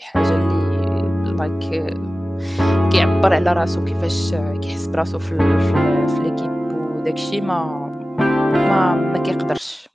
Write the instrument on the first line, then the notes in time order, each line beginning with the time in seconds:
synth keys
0.15 F#2 A3 C#4 E4 G#4
2.59 F#2 A3 C#4 E4 G#4
2.94 F#2 A3 C#4 E4 G#4
5.39 F#2 A3 C#4 E4 G#4
5.74 D3 A3 C4 E4 F4
8.18 D3 A3 C4 E4 G4
8.52 D3 A3 C4 E4 F4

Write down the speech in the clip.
حاجة اللي like كيعبّر على راسو كيفاش كيحس براسو في ال في ال في l'équipe وداك الشي ما ما ما كيقدرش